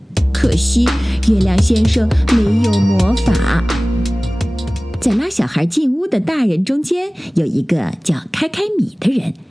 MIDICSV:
0, 0, Header, 1, 5, 480
1, 0, Start_track
1, 0, Tempo, 352941
1, 233, Time_signature, 4, 2, 24, 8
1, 10971, End_track
2, 0, Start_track
2, 0, Title_t, "Synth texture"
2, 0, Program_c, 0, 99
2, 232, Note_on_c, 0, 70, 76
2, 7922, Note_off_c, 0, 70, 0
2, 10971, End_track
3, 0, Start_track
3, 0, Title_t, "Ambient pad"
3, 0, Program_c, 1, 92
3, 4065, Note_on_c, 1, 58, 83
3, 4067, Note_on_c, 1, 65, 75
3, 4067, Note_on_c, 1, 72, 93
3, 7870, Note_off_c, 1, 58, 0
3, 7871, Note_off_c, 1, 65, 0
3, 7871, Note_off_c, 1, 72, 0
3, 10971, End_track
4, 0, Start_track
4, 0, Title_t, "808-style bass"
4, 0, Program_c, 2, 38
4, 231, Note_on_c, 2, 36, 88
4, 693, Note_off_c, 2, 36, 0
4, 712, Note_on_c, 2, 36, 90
4, 2133, Note_off_c, 2, 36, 0
4, 2155, Note_on_c, 2, 39, 86
4, 2855, Note_off_c, 2, 39, 0
4, 2876, Note_on_c, 2, 36, 96
4, 3335, Note_off_c, 2, 36, 0
4, 3352, Note_on_c, 2, 43, 93
4, 4053, Note_off_c, 2, 43, 0
4, 4073, Note_on_c, 2, 34, 91
4, 4534, Note_off_c, 2, 34, 0
4, 4550, Note_on_c, 2, 34, 89
4, 5972, Note_off_c, 2, 34, 0
4, 5994, Note_on_c, 2, 37, 90
4, 6694, Note_off_c, 2, 37, 0
4, 6716, Note_on_c, 2, 37, 95
4, 7655, Note_off_c, 2, 37, 0
4, 7675, Note_on_c, 2, 34, 94
4, 7895, Note_off_c, 2, 34, 0
4, 10971, End_track
5, 0, Start_track
5, 0, Title_t, "Drums"
5, 227, Note_on_c, 9, 42, 82
5, 231, Note_on_c, 9, 36, 115
5, 363, Note_off_c, 9, 42, 0
5, 367, Note_off_c, 9, 36, 0
5, 471, Note_on_c, 9, 54, 63
5, 594, Note_on_c, 9, 42, 38
5, 594, Note_on_c, 9, 45, 54
5, 607, Note_off_c, 9, 54, 0
5, 710, Note_off_c, 9, 42, 0
5, 710, Note_on_c, 9, 42, 66
5, 730, Note_off_c, 9, 45, 0
5, 846, Note_off_c, 9, 42, 0
5, 1190, Note_on_c, 9, 38, 127
5, 1190, Note_on_c, 9, 42, 88
5, 1326, Note_off_c, 9, 38, 0
5, 1326, Note_off_c, 9, 42, 0
5, 1672, Note_on_c, 9, 42, 71
5, 1808, Note_off_c, 9, 42, 0
5, 1913, Note_on_c, 9, 45, 53
5, 1913, Note_on_c, 9, 54, 36
5, 2049, Note_off_c, 9, 45, 0
5, 2049, Note_off_c, 9, 54, 0
5, 2152, Note_on_c, 9, 42, 86
5, 2153, Note_on_c, 9, 36, 120
5, 2288, Note_off_c, 9, 42, 0
5, 2289, Note_off_c, 9, 36, 0
5, 2393, Note_on_c, 9, 54, 64
5, 2514, Note_on_c, 9, 42, 40
5, 2514, Note_on_c, 9, 45, 55
5, 2516, Note_on_c, 9, 36, 65
5, 2529, Note_off_c, 9, 54, 0
5, 2632, Note_off_c, 9, 42, 0
5, 2632, Note_on_c, 9, 42, 69
5, 2650, Note_off_c, 9, 45, 0
5, 2652, Note_off_c, 9, 36, 0
5, 2768, Note_off_c, 9, 42, 0
5, 2874, Note_on_c, 9, 36, 115
5, 3010, Note_off_c, 9, 36, 0
5, 3112, Note_on_c, 9, 38, 122
5, 3112, Note_on_c, 9, 42, 90
5, 3248, Note_off_c, 9, 38, 0
5, 3248, Note_off_c, 9, 42, 0
5, 3354, Note_on_c, 9, 45, 36
5, 3490, Note_off_c, 9, 45, 0
5, 3593, Note_on_c, 9, 42, 70
5, 3714, Note_on_c, 9, 54, 61
5, 3729, Note_off_c, 9, 42, 0
5, 3831, Note_on_c, 9, 45, 50
5, 3850, Note_off_c, 9, 54, 0
5, 3967, Note_off_c, 9, 45, 0
5, 4073, Note_on_c, 9, 36, 122
5, 4074, Note_on_c, 9, 42, 89
5, 4209, Note_off_c, 9, 36, 0
5, 4210, Note_off_c, 9, 42, 0
5, 4311, Note_on_c, 9, 54, 64
5, 4434, Note_on_c, 9, 42, 38
5, 4434, Note_on_c, 9, 45, 51
5, 4447, Note_off_c, 9, 54, 0
5, 4552, Note_off_c, 9, 42, 0
5, 4552, Note_on_c, 9, 42, 68
5, 4570, Note_off_c, 9, 45, 0
5, 4688, Note_off_c, 9, 42, 0
5, 5033, Note_on_c, 9, 38, 127
5, 5033, Note_on_c, 9, 42, 81
5, 5169, Note_off_c, 9, 38, 0
5, 5169, Note_off_c, 9, 42, 0
5, 5515, Note_on_c, 9, 42, 72
5, 5651, Note_off_c, 9, 42, 0
5, 5754, Note_on_c, 9, 45, 50
5, 5754, Note_on_c, 9, 54, 33
5, 5890, Note_off_c, 9, 45, 0
5, 5890, Note_off_c, 9, 54, 0
5, 5994, Note_on_c, 9, 42, 81
5, 5996, Note_on_c, 9, 36, 120
5, 6130, Note_off_c, 9, 42, 0
5, 6132, Note_off_c, 9, 36, 0
5, 6236, Note_on_c, 9, 54, 66
5, 6357, Note_on_c, 9, 42, 38
5, 6357, Note_on_c, 9, 45, 52
5, 6358, Note_on_c, 9, 36, 68
5, 6372, Note_off_c, 9, 54, 0
5, 6474, Note_off_c, 9, 42, 0
5, 6474, Note_on_c, 9, 42, 67
5, 6493, Note_off_c, 9, 45, 0
5, 6494, Note_off_c, 9, 36, 0
5, 6610, Note_off_c, 9, 42, 0
5, 6716, Note_on_c, 9, 36, 116
5, 6852, Note_off_c, 9, 36, 0
5, 6954, Note_on_c, 9, 38, 127
5, 6954, Note_on_c, 9, 42, 80
5, 7090, Note_off_c, 9, 38, 0
5, 7090, Note_off_c, 9, 42, 0
5, 7197, Note_on_c, 9, 45, 37
5, 7317, Note_on_c, 9, 38, 39
5, 7333, Note_off_c, 9, 45, 0
5, 7436, Note_on_c, 9, 42, 69
5, 7453, Note_off_c, 9, 38, 0
5, 7557, Note_on_c, 9, 54, 64
5, 7572, Note_off_c, 9, 42, 0
5, 7676, Note_on_c, 9, 45, 49
5, 7693, Note_off_c, 9, 54, 0
5, 7812, Note_off_c, 9, 45, 0
5, 10971, End_track
0, 0, End_of_file